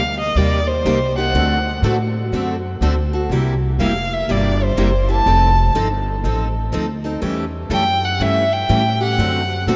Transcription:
Already playing: D2 F5
0.20 D#5
0.35 D#2 C3 G3 A#3 D#4 G4 D5
0.67 C5
0.85 C2 C3 G3 A#3 D#4 G4
1.17 A#3 D#4 G4 F#5
1.34 D2 D3 A3 C4 F#4 A4
1.82 A2 D3 A3 C4 F#4 A4
2.32 F#2 D3 A3 C4 F#4 A4
2.81 D2 D3 A3 C4 F#4 A4
3.13 C4 F#4 A4
3.29 C2 C3 G3 A#3 E4 G4
3.79 F1 C3 G3 A#3 E4 G4 F5
4.13 E5
4.28 G1 C3 G3 A#3 E4 G4 D5
4.63 C5
4.77 F#1 C3 G3 A#3 E4 G4
5.08 A#3 E4 G4 A5
5.26 F1 F3 C4 D#4 A4
5.75 G1 F3 C4 D#4 A4
6.24 A1 F3 C4 D#4 A4
6.72 D2 F3 C4 D#4 A4
7.04 C4 D#4 A4
7.22 E2 E3 G3 A3 C#4 E4 G4 A4
7.70 F#2 E3 G3 A3 C#4 E4 G4 A4 G5
8.05 F#5
8.20 G2 E3 G3 A3 C#4 E4 G4 A4 E5
8.53 G5
8.69 A2 E3 G3 A3 C#4 E4 G4 A4
9.01 A3 C#4 G4 F#5
9.18 F#2 D3 A3 C4 F#4 A4
9.67 A#2 D3 A3 C4 F#4 A4

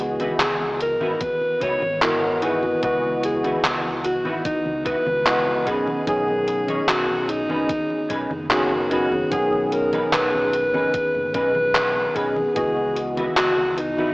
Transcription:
Already playing: C#2 E3 B3 F#4 D#5
0.01 G#4, muted clean electric guitar stroke
0.20 D#4 E4 F#4 B4, closed hi-hat, high conga
0.40 C#2 G#4, clap, closed hi-hat, high conga
0.60 high conga
0.80 A#4, muted clean electric guitar stroke, closed hi-hat
1.01 G#1 D#4 E4 F#4 B4, high conga
1.21 B4, kick, closed hi-hat, high conga
1.42 high conga
1.60 C#2 D#4 E4 F#4 B4 C#5, kick, closed hi-hat
1.82 G#1, high conga
2.01 E3 B3 F#4 A#4 D#5, clap, closed hi-hat, high conga
2.22 high conga
2.42 E3 B3 D#4 E4 F#4 G#4 B4 D#5, closed hi-hat
2.63 high conga
2.82 C#2 E3 B3 F#4 B4 D#5, kick, closed hi-hat, high conga
3.04 high conga
3.23 G#4, muted clean electric guitar stroke, closed hi-hat
3.43 D#4 E4 F#4 B4, closed hi-hat, high conga
3.64 C#2, clap, closed hi-hat, high conga
3.85 high conga
4.04 F#4, muted clean electric guitar stroke, closed hi-hat
4.24 G#1 D#4 E4 F#4 B4, high conga
4.45 D#4, kick, closed hi-hat, high conga
4.66 C#2, high conga
4.85 D#4 E4 F#4 B4, kick, closed hi-hat
5.06 C#2, high conga
5.25 E3 B3 F#4 D#5, clap, closed hi-hat, high conga
5.47 high conga
5.66 B1 D#3 B3 C#4 D#4 G#4 B4, kick, closed hi-hat
5.87 high conga
6.06 B1 D#3 B3 C#4 G#4, kick, closed hi-hat, high conga
6.28 high conga
6.47 muted clean electric guitar stroke, closed hi-hat
6.68 C#4 D#4 G#4 C#5, closed hi-hat, high conga
6.88 B1 F#4, clap, closed hi-hat, high conga
7.09 high conga
7.28 D#4, muted clean electric guitar stroke, closed hi-hat
7.49 F#1 C#4 D#4 G#4 B4, high conga
7.69 kick, closed hi-hat, high conga
7.90 high conga
8.09 B1 C#4 D#4 G#4 B4, kick, closed hi-hat
8.31 F#1, high conga
8.50 D#3 B3 C#4 F#4 G#4, clap, closed hi-hat, high conga
8.71 high conga
8.90 D#3 B3 C#4 D#4 F#4 G#4 B4, closed hi-hat
9.12 high conga
9.30 B1 D#3 B3 C#4 G#4, kick, closed hi-hat, high conga
9.52 high conga
9.72 A#4, muted clean electric guitar stroke, closed hi-hat
9.92 C#4 D#4 G#4 B4, closed hi-hat, high conga
10.13 B1 B4, clap, closed hi-hat, high conga
10.33 high conga
10.53 muted clean electric guitar stroke, closed hi-hat
10.73 F#1 C#4 D#4 G#4 B4, high conga
10.94 kick, closed hi-hat, high conga
11.15 F#1, high conga
11.34 B1 C#4 D#4 G#4 B4, kick, closed hi-hat
11.55 high conga
11.75 clap, closed hi-hat, high conga
11.95 high conga
12.15 B1 D#3 B3 C#4 D#4 G#4 B4, kick, closed hi-hat
12.36 high conga
12.54 C#2 E3 B3 F#4 G#4 D#5, kick, closed hi-hat, high conga
12.77 high conga
12.96 muted clean electric guitar stroke, closed hi-hat
13.17 D#4 E4 F#4 B4, closed hi-hat, high conga
13.37 C#2 F#4, clap, closed hi-hat, high conga
13.58 high conga
13.77 D#4, muted clean electric guitar stroke, closed hi-hat
13.98 G#1 D#4 E4 F#4 B4, high conga

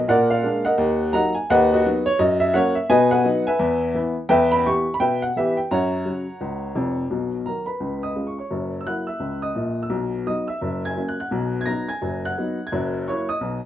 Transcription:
0.08 A#2 A#4 D5 F#5
0.30 A#4 D5 F5
0.43 G#3 A#3 D4
0.65 A#4 D#5 F#5
0.78 D#2
1.13 F#3 A#3 D#4 D#5 F#5 A#5
1.35 G#5
1.50 D#2 B4 D#5 F#5
1.73 F#4 B4 D#5
1.85 F#3 B3 D#4
2.06 C#5
2.19 F#2 D#5
2.40 E5
2.54 F#3 A#3 C#4 A#4 C#5 F#5
2.75 E5
2.89 B2 B4 D#5 G#5
3.11 B4 D#5 F#5
3.24 F#3 B3 D#4
3.47 B4 E5 G#5
3.59 E2
3.94 E3 B3 E4
4.29 E2 B4 E5 G5
4.52 B5
4.66 E3 B3 G4 C#6
4.94 B5
5.00 B2 B4 E5 G5
5.22 F#5
5.36 E3 B3 G4 B4 E5
5.57 G5
5.71 F#2 C#5 F#5 A#5
6.05 C#3 F#3 F#4
6.41 C#2
6.75 F1 F2
7.10 B1 B2
7.46 D#3 F#3 F#4 A#4 A#5
7.66 B4 B5
7.80 C#2 C#3
8.03 D#5 D#6
8.16 G#3 C#4 F4
8.27 C#6
8.38 C#5 C#6
8.51 F#1 F#2
8.81 E6
8.86 F#3 A#3 E4 F#5 F#6
9.07 E5 E6
9.20 C#2 C#3
9.42 D#5 D#6
9.55 A#1 A#2
9.83 E6
9.89 B1 B2
10.26 F#3 B3 D#4 D#5 D#6
10.48 E5 E6
10.62 F#1 F#2
10.85 G#5 G#6
10.96 F#3 A#3 C#4
11.09 F#6
11.20 F#5 F#6
11.31 B1 B2
11.61 G#6
11.66 F#3 B3 D#4 A#5 A#6
11.89 G#5 G#6
12.02 F#1 F#2
12.25 F#5 F#6
12.38 F#3 B3 D#4
12.67 G#6
12.72 F#1 F#2
13.08 F#3 A#3 E4 C#5 C#6
13.29 D#5 D#6
13.41 B1 B2

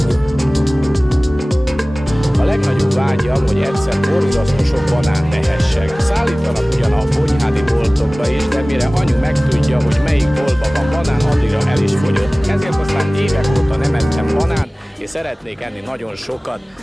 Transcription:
Already playing: D3 F#3 A3 C4 D4 F#4 A4 A#4 D5
0.00 cabasa
0.10 D2 C4 A4, kick, open hi-hat, cabasa
0.28 cabasa
0.39 G4, darbuka tek, darbuka dum, cabasa
0.53 D2 D3 A3 C4 D4, open hi-hat, cabasa
0.57 D4
0.67 open hi-hat, cabasa
0.83 F#4, darbuka ka, cabasa
0.95 G4, kick, cabasa
1.00 F#4
1.11 D4, kick, open hi-hat, cabasa
1.23 D2, open hi-hat, cabasa
1.39 darbuka ka, cabasa
1.51 C5, kick, cabasa
1.67 D2, open hi-hat, darbuka ka, darbuka tek, cabasa
1.78 D4, cross-stick, open hi-hat, cabasa
1.96 darbuka tek, cabasa
2.06 A1 D3 F#3 A3 C4 F#4 A4, cabasa
2.23 open hi-hat, darbuka dum, cabasa
2.34 G2 G3 D4 G4, kick, open hi-hat, cabasa
2.52 cabasa
2.63 darbuka tek, darbuka dum, cabasa
2.75 D3 G3 A#4
2.79 G2 A#3 D4 G4 A#4, open hi-hat, cabasa
2.91 F#4, open hi-hat, cabasa
2.96 A#3
3.08 A#4, darbuka ka, cabasa
3.19 D2, kick, cross-stick, cabasa
3.35 G4, kick, open hi-hat, cabasa
3.46 G2 G4, open hi-hat, cabasa
3.63 darbuka ka, cabasa
3.73 D3 G3 A#3 D4 G4 G5, kick, cabasa
3.92 G2, open hi-hat, darbuka tek, cabasa
4.03 G4, cross-stick, open hi-hat, cabasa
4.21 cabasa
4.31 G1 A#4, cabasa
4.48 open hi-hat, darbuka dum, cabasa
4.59 D#2 D4 A#4, kick, open hi-hat, cabasa
4.76 cabasa
4.86 D#3, darbuka tek, darbuka dum, cabasa
5.02 D#2 D#3 G3 A#3 D#4 D5, open hi-hat, cabasa
5.06 F#5
5.15 open hi-hat, cabasa
5.32 G4, darbuka ka, cabasa
5.43 A#1 C5, kick, cabasa
5.59 D#4, kick, open hi-hat, cabasa
5.71 D#2 A#4, open hi-hat, cabasa
5.88 darbuka ka, cabasa
5.99 D#3 G3 A#3 G4 D5, kick, cabasa
6.16 D#2, open hi-hat, darbuka ka, darbuka tek, cabasa
6.27 D#4, cross-stick, open hi-hat, cabasa
6.44 darbuka tek, cabasa
6.56 A#1 G4 A#4, cabasa
6.72 open hi-hat, darbuka dum, cabasa
6.84 D2 A3 C4 A4, kick, open hi-hat, cabasa
7.01 cabasa
7.11 darbuka tek, darbuka dum, cabasa
7.26 D2 D3 A3 C4 D4 F#5, open hi-hat, cabasa
7.34 C4
7.40 G4, open hi-hat, cabasa
7.46 D4
7.56 F#4, darbuka ka, cabasa
7.68 C2, kick, cross-stick, cabasa
7.84 D4, kick, open hi-hat, cabasa
7.95 D2 A4, open hi-hat, cabasa
8.12 darbuka ka, cabasa
8.22 D3 F#3 A3 C4 F#4 C5, kick, cabasa
8.39 D2, open hi-hat, darbuka tek, cabasa
8.52 D4, cross-stick, open hi-hat, cabasa
8.69 A4, cabasa
8.79 A1 F#4, cabasa
8.96 open hi-hat, darbuka dum, cabasa
9.08 D2 C4 C5, kick, open hi-hat, cabasa
9.25 cabasa
9.35 darbuka tek, darbuka dum, cabasa
9.50 D2 D3 F#3 A3 C4 D4, open hi-hat, cabasa
9.63 open hi-hat, cabasa
9.80 F#4, darbuka ka, cabasa
9.91 C2 D5, kick, cabasa
10.08 D4, kick, open hi-hat, cabasa
10.19 D2 C5, open hi-hat, cabasa
10.36 darbuka ka, cabasa
10.48 C5, kick, cabasa
10.64 D2, open hi-hat, darbuka ka, darbuka tek, cabasa
10.75 D4, cross-stick, open hi-hat, cabasa
10.92 darbuka tek, cabasa
11.03 A1 D3 F#3 A3 C4 F#4 A4, cabasa
11.20 open hi-hat, darbuka dum, cabasa
11.32 G2 G3 D4, kick, open hi-hat, cabasa
11.49 cabasa
11.60 darbuka tek, darbuka dum, cabasa
11.74 G2 D3 G3 A#3 D4 G4, open hi-hat, cabasa
11.79 A#3 G4
11.88 G4, open hi-hat, cabasa
12.04 A#4, darbuka ka, cabasa
12.13 D2 D5, kick, cross-stick
12.17 cabasa
12.33 G4 A#4, kick, open hi-hat, cabasa
12.44 G2 F#4, open hi-hat, cabasa
12.61 darbuka ka, cabasa
12.70 D3 G3 A#3 D4 G4 G5, kick, cabasa
12.74 G4
12.89 G2, open hi-hat, darbuka tek, cabasa
13.00 G4, cross-stick, open hi-hat, cabasa
13.17 cabasa
13.28 G1 G4 A#4, cabasa
13.44 open hi-hat, darbuka dum, cabasa
13.56 D#2 D4, kick, open hi-hat, cabasa
13.73 cabasa
13.81 D#3, darbuka tek, darbuka dum, cabasa
14.00 D#2 D#3 G3 A#3 D#4 D5 F#5, open hi-hat, cabasa
14.12 open hi-hat, cabasa
14.28 G4, darbuka ka, cabasa
14.40 A#1, kick, cabasa
14.57 D#4, kick, open hi-hat, cabasa

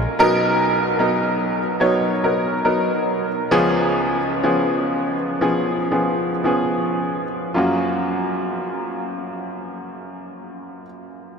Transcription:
Already playing: A#1 A#2 G#3 C#4 F4 A#4
0.19 B1 B2 F#3 B3 D#4 A#4
0.99 F#3 B3 D#4 A#4
1.80 F#3 B3 D#4 C#5
2.23 F#3 B3 D#4 A#4
2.65 F#3 B3 D#4 A#4
3.51 C#2 C#3 F3 B3 C#4 G#4
4.43 F3 B3 C#4 G#4
5.41 F3 B3 C#4 G#4
5.92 F3 B3 C#4 G#4
6.44 F3 B3 C#4 G#4
7.54 F#2 A#3 C#4 F4 F#4

